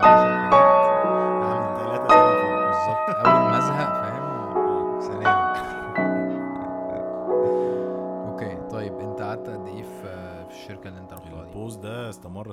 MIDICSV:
0, 0, Header, 1, 2, 480
1, 0, Start_track
1, 0, Tempo, 985222
1, 19, Time_signature, 5, 2, 24, 8
1, 500, Tempo, 1073345
1, 980, Tempo, 1160542
1, 1460, Tempo, 1290323
1, 1940, Tempo, 1428571
1, 2420, Tempo, 1301518
1, 4803, End_track
2, 0, Start_track
2, 0, Title_t, "Grand piano"
2, 0, Program_c, 0, 0
2, 0, Control_c, 0, 64, 127
2, 13, Note_on_c, 0, 87, 99
2, 19, Note_on_c, 0, 81, 87
2, 23, Note_on_c, 0, 35, 66
2, 25, Note_on_c, 0, 75, 81
2, 31, Control_c, 0, 64, 0
2, 119, Control_c, 0, 64, 127
2, 239, Note_off_c, 0, 81, 0
2, 242, Note_off_c, 0, 75, 0
2, 252, Note_on_c, 0, 85, 99
2, 253, Note_off_c, 0, 87, 0
2, 255, Note_on_c, 0, 73, 73
2, 256, Note_on_c, 0, 80, 77
2, 505, Note_on_c, 0, 54, 58
2, 962, Note_off_c, 0, 73, 0
2, 963, Note_off_c, 0, 80, 0
2, 978, Note_on_c, 0, 87, 111
2, 979, Note_off_c, 0, 85, 0
2, 984, Note_on_c, 0, 81, 70
2, 985, Note_on_c, 0, 63, 44
2, 986, Note_on_c, 0, 75, 84
2, 989, Note_on_c, 0, 71, 50
2, 1200, Note_off_c, 0, 35, 0
2, 1201, Note_off_c, 0, 63, 0
2, 1203, Note_off_c, 0, 71, 0
2, 1217, Note_off_c, 0, 54, 0
2, 1227, Control_c, 0, 64, 0
2, 1307, Control_c, 0, 64, 127
2, 1446, Note_off_c, 0, 81, 0
2, 1447, Note_off_c, 0, 75, 0
2, 1455, Note_on_c, 0, 88, 94
2, 1458, Note_on_c, 0, 35, 55
2, 1459, Note_off_c, 0, 87, 0
2, 1461, Note_on_c, 0, 76, 68
2, 1461, Note_on_c, 0, 83, 74
2, 1940, Note_on_c, 0, 66, 54
2, 1942, Note_on_c, 0, 68, 57
2, 2170, Note_off_c, 0, 76, 0
2, 2170, Note_off_c, 0, 83, 0
2, 2175, Note_on_c, 0, 90, 81
2, 2178, Note_on_c, 0, 85, 69
2, 2180, Note_on_c, 0, 78, 69
2, 2181, Note_off_c, 0, 88, 0
2, 2405, Note_off_c, 0, 85, 0
2, 2406, Note_off_c, 0, 78, 0
2, 2407, Note_off_c, 0, 35, 0
2, 2407, Note_off_c, 0, 66, 0
2, 2409, Note_off_c, 0, 68, 0
2, 2412, Note_on_c, 0, 95, 58
2, 2417, Note_off_c, 0, 90, 0
2, 2417, Note_on_c, 0, 35, 48
2, 2419, Note_on_c, 0, 42, 47
2, 2433, Control_c, 0, 64, 0
2, 2529, Control_c, 0, 64, 127
2, 2896, Note_on_c, 0, 66, 44
2, 2906, Note_on_c, 0, 68, 45
2, 2911, Note_on_c, 0, 71, 43
2, 4216, Note_off_c, 0, 95, 0
2, 4222, Note_off_c, 0, 35, 0
2, 4223, Note_off_c, 0, 42, 0
2, 4701, Note_off_c, 0, 66, 0
2, 4710, Note_off_c, 0, 68, 0
2, 4716, Note_off_c, 0, 71, 0
2, 4803, End_track
0, 0, End_of_file